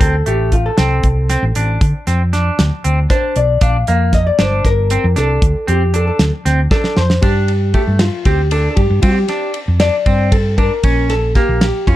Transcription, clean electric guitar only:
0.00 C4
0.26 A3
0.78 C4
1.30 C4
1.56 D4
2.07 C4
2.33 D4
2.84 C4
3.10 D4
3.62 D4
3.88 A#3
4.39 D4
4.91 C4
5.16 D4
5.67 C4
5.94 D4
6.45 C4
6.71 D4
7.23 D4
7.74 A3
8.26 C4
8.52 D4
9.03 C4
9.29 D4
9.81 D4
10.06 C4
10.58 D4
10.84 C#4
11.36 A#3
11.87 C#4

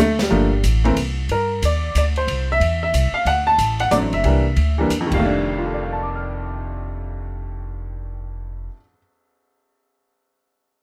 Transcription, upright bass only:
Already playing: D2
0.31 G1
0.64 A1
0.97 C2
1.29 G2
1.62 D#2
1.95 D2
2.27 C2
2.60 E2
2.94 C2
3.12 muted upright bass stroke
3.25 D2
3.58 A1
3.91 A#1
4.02 A1
4.13 F#1
4.24 C2
4.56 D2
4.90 E2
5.11 F1

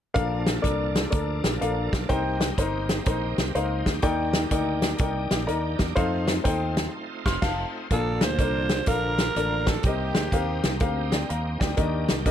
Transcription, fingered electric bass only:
0.16 A#1
0.64 C2
1.13 D2
1.45 A#1
1.62 A#1
1.93 B1
2.10 C2
2.58 G1
3.07 A#1
3.38 C2
3.55 C#2
3.86 D2
4.03 D#2
4.52 D2
5.00 C2
5.31 A#1
5.49 D#2
5.80 E2
5.97 F2
6.45 D#2
7.26 F1
7.42 F1
7.91 A#1
8.22 D2
8.39 C2
8.87 A#1
9.36 A1
9.84 C2
10.16 D2
10.33 D#2
10.64 C2
10.81 D2
11.30 D#2
11.61 D2
11.78 D#2
12.11 C2
12.26 D2

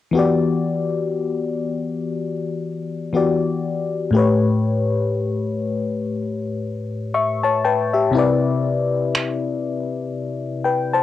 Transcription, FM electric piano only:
0.11 E3 B3 F#4
0.17 G4 D5
3.13 E3 B3 F#4 G4 D5
4.11 A2 A3 G4
4.17 B4 C#5
7.14 E5 C#6
7.43 C#5 A5
7.64 B4 G5 A5
7.93 G4 E5
8.11 C3 C4 E4
8.17 B4 D5
10.64 B4 G5
10.93 C5 A5

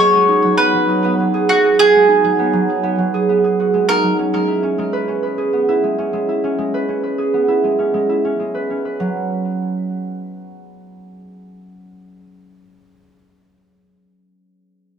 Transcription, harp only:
Already playing: F#3 B3 C#4 D#4 G#4
0.00 F#4
0.14 G#3
0.28 D#4
0.44 F#3
0.59 B3
0.74 F#3
0.89 D#4
1.04 B3
1.20 F#3
1.34 G#4
1.49 B3
1.64 G#4
1.79 F#4
1.94 G#3
2.08 D#4
2.24 F#3
2.39 B3
2.53 F#3
2.69 D#4
2.83 B3
2.98 F#3
3.14 G#4
3.29 B3
3.44 G#4
3.60 F#4
3.74 G#3
3.89 D#4
4.03 F#3
4.19 C#4
4.33 G#3
4.48 E4
4.63 C#4
4.78 G#3
4.93 B4
5.08 C#4
5.23 B4
5.38 G#4
5.53 B3
5.69 E4
5.84 G#3
5.98 C#4
6.13 G#3
6.29 E4
6.44 C#4
6.58 G#3
6.74 B4
6.88 C#4
7.03 B4
7.18 G#4
7.34 B3
7.48 E4
7.64 G#3
7.79 C#4
7.94 G#3
8.09 E4
8.25 C#4
8.40 G#3
8.55 B4
8.70 C#4
8.85 B4
9.00 F#3

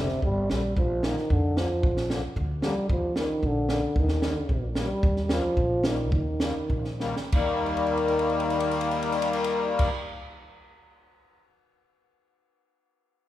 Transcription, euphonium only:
0.00 C3
0.24 G3
0.52 G3
0.78 F3
1.04 D#3
1.32 D3
1.58 F3
2.64 G3
2.90 F3
3.18 D#3
3.46 D3
3.99 D#3
4.80 G3
5.25 G3
5.34 F3
5.87 D#3
6.14 D#3
7.35 D#3

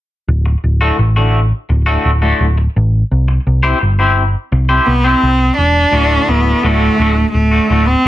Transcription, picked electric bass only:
0.28 D1
0.64 D1
0.99 A1
1.70 D1
2.05 D1
2.40 D1
2.76 A1
3.11 C2
3.47 C2
3.82 G1
4.52 C2
4.87 C2
5.23 C2
5.58 E1
5.92 D1
6.28 D1
6.64 D1
6.99 D1
7.34 D1
7.70 D1

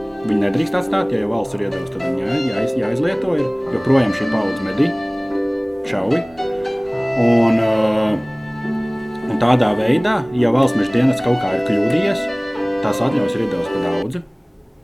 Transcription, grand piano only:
Already playing: G2 G3 E4 C5
0.30 G2
0.87 G3 D4 B4
1.45 C2
2.00 G3 C4 C5
2.56 G3 C4 C5
3.11 G3 C4 C5
3.66 F2
4.22 A3 D4 A4
4.76 G2
5.30 G3 D4 B4
5.84 E2
6.38 G3 G4 B4
6.92 C2
7.48 A3 E4 A4
8.06 D2
8.63 A3 F#4 A4
9.22 A3 F#4 A4
9.81 A3 F#4 A4
10.38 G2
11.48 G3 D4 B4
12.57 G2
13.66 G3 D4 B4

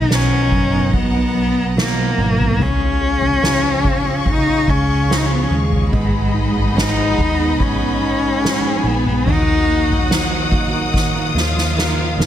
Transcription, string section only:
Already playing: D#5 F#5 A#5
2.59 G#4 F5 C#6
5.93 F#5 B5
9.28 F#3 D#5 D#6

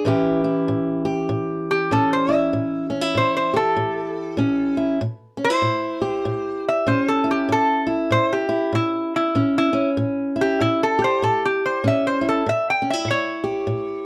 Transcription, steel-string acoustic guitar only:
0.05 A2 E3 C#4 E4 G4
0.44 E4
0.68 A2
1.05 G4
1.29 A2
1.91 A2 C#4
2.29 E4
2.53 A2
2.90 C#4
3.01 E4
3.15 A2
3.54 G4
3.76 A2
4.37 A2 C#4
4.77 E4
5.01 A2
5.37 C#4
5.50 E4
5.62 A2
6.02 G4
6.25 A2
6.87 A2 C#4
7.24 E4
7.49 A2
7.87 E4
8.11 A2
8.49 E4
8.73 A2
9.35 A2 C#4
9.73 C#4
9.97 A2
10.36 E4
10.60 A2
10.99 G4
11.22 A2
11.84 A2 C#4
12.21 E4
12.46 A2
12.82 C#4
12.93 E4
13.05 A2
13.44 G4
13.67 A2

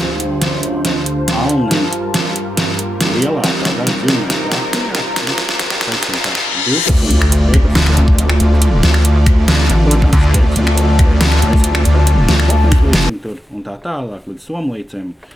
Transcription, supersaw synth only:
0.00 D2 D3 F4 C5
1.71 G2 G3 A#4
3.44 C3 D#4
5.16 G2 F4
6.89 D3 A3 F4 D5

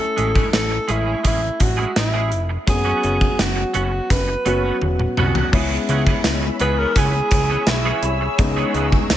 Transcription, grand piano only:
Already playing: A3 C#4 E4 G#5
2.67 F#3 B3 C#4 F#4
4.46 F#3 B3 C#4 F#4
5.52 G#3 B3 C#4 E4
8.38 G#3 B3 C#4 D#4

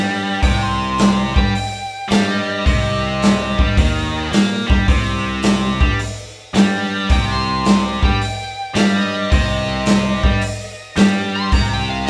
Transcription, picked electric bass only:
Already playing: G2
0.43 C2
1.36 G2
2.11 G2
2.67 C2
3.59 G2
3.77 D#2
4.32 A#2
4.70 G2
4.88 C2
5.81 G2
6.54 G2
7.10 C2
8.02 G2
8.75 G2
9.33 C2
10.24 G2
10.97 G2
11.52 C2

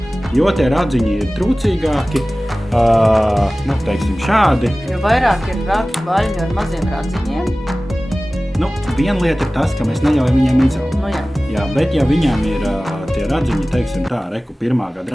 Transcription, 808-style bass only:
Already playing: F#1
0.25 F#1
0.46 C#2
0.56 F#1
0.78 G#1
0.89 F#1
0.99 F#1
1.21 A1
1.42 F#1
1.64 G#1
1.86 G#1
1.97 G#1
2.72 G#1
2.94 D#3
3.05 D#2
3.37 C#2
3.70 C#2
3.91 D#2
4.01 C#2
4.45 C#2
4.66 C#3
4.88 C#2
5.09 E1
5.31 E1
5.42 E1
6.17 E1
6.39 B1
6.50 E1
6.82 F#1
7.15 F#1
7.37 C#2
7.47 F#1
7.68 G#1
7.80 F#1
7.90 F#1
8.12 A1
8.33 F#1
8.55 G#1
8.76 G#1
8.88 G#1
9.63 G#1
9.84 D#3
9.96 D#2
10.27 C#2
10.60 C#2
10.82 D#2
10.92 C#2
11.35 C#2
11.57 C#3
11.78 C#2
12.00 E1
12.22 E1
12.33 E1
13.08 E1
13.30 B1
13.41 E1
13.73 F#1

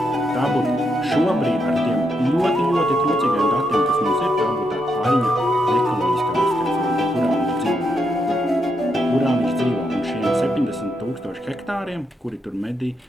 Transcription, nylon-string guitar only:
Already playing: B2
0.46 D#3 B3 F#4
1.12 E3
1.75 B3 E4 G4
2.40 C#3
3.07 C#4 F4
3.73 D3
4.38 D4 F#4 A4
5.04 B2
5.67 D#4 F#4 B4
6.34 E3
6.99 E4 G4 B4
7.64 F3
8.27 C#4 F4 G#4
8.94 E3
9.59 B3 E4 G4
10.24 E2 B2 G3 B3 E4 B4

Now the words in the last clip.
Tā būtu šobrīd ar tiem ļoti, ļoti trūcīgiem datiem, kas mums ir, tā būtu tā aļņa ekoloģiskā uzskaits vienība, kurā viņš dzīvo. Kurā viņš dzīvo. Un šiem 70 tūkstoši hektāriem, kuri tur medī,